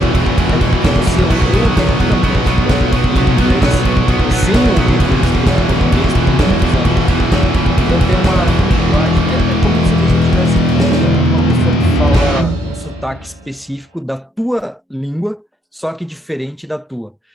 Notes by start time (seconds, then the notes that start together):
Already playing: E2 B2 E3 B3
0.03 kick
0.14 E1 E2 B2 E3, kick, ride
0.26 kick
0.37 E1 E2 B2 E3, kick, ride
0.49 kick
0.60 E2 B2 E3, kick, ride
0.73 kick
0.83 E1 E2 B2 E3, kick, snare, ride
0.96 kick
1.06 E1 E2 B2 E3, kick, ride
1.19 kick
1.29 B1 B2 F#3 B3, kick, crash
1.42 kick
1.52 B1 B2 F#3 B3, kick, ride
1.65 kick
1.76 B1 B2 F#3 B3, kick, snare, ride
1.89 kick
2.00 E2 B2 F#3 B3, kick, ride
2.12 kick
2.23 B1 B2 F#3 B3, kick, ride
2.35 kick
2.46 B1 B2 F#3 B3, kick, ride
2.58 kick
2.69 B1 B2 F#3 B3, kick, snare, ride
2.81 kick
2.92 B2 F#3 B3, kick, ride
3.04 kick
3.15 B1 B2 F#3 B3, kick, ride
3.27 kick
3.38 B1 B2 F#3 B3, kick, ride
3.50 kick
3.61 B1 B2 F#3 B3, kick, snare, ride
3.74 kick
3.84 B1 B2 F#3 B3, kick, ride
3.97 kick
4.08 B1 B2 F#3 B3, kick, ride
4.20 kick
4.31 B2 F#3 B3, kick, ride
4.43 kick
4.54 B1 B2 F#3 B3, kick, snare, ride
4.66 kick
4.76 B1 B2 F#3 B3, kick, ride
4.88 kick
5.00 E1 E2 B2 E3, kick, ride
5.12 kick
5.23 E1 E2 B2 E3, kick, ride
5.35 kick
5.46 E1 E2 B2 E3, kick, snare, ride
5.58 kick
5.69 A1 E2 B2 E3, kick, ride
5.81 kick
5.92 E1 E2 B2 E3, kick, ride
6.04 kick
6.15 E1 E2 B2 E3, kick, ride
6.27 kick
6.39 E1 E2 B2 E3, kick, snare, ride
6.51 kick
6.62 E2 B2 E3, kick, ride
6.74 kick
6.85 E1 E2 B2 E3, kick, ride
6.97 kick
7.08 E1 E2 B2 E3, kick, ride
7.20 kick
7.31 E1 E2 B2 E3, kick, snare, ride
7.43 kick
7.54 E1 E2 B2 E3, kick, ride
7.66 kick
7.77 E1 E2 B2 E3, kick, ride
7.90 kick
8.01 E2 B2 E3, kick, ride
8.13 kick
8.24 E1 E2 B2 E3, kick, snare, ride
8.36 kick
8.48 E1 E2 B2 E3, kick, ride
8.59 kick
8.70 E1 E2 B2, kick, crash
8.74 E3
8.94 kick, crash
9.06 crash
9.17 kick, crash
9.28 crash
9.39 kick, crash
9.51 crash
9.63 kick, crash
9.75 crash
9.86 kick, crash
9.98 crash
10.10 kick, crash
10.21 crash
10.33 kick, crash
10.45 crash
10.56 kick, crash
10.68 crash
10.80 snare
10.92 snare
11.03 high tom
11.14 high tom
11.26 high tom
11.38 mid tom
11.50 mid tom
11.61 mid tom
11.73 mid tom
11.84 mid tom
11.96 floor tom
12.08 floor tom
12.13 E1 E2 B2, kick, snare, crash
12.18 E3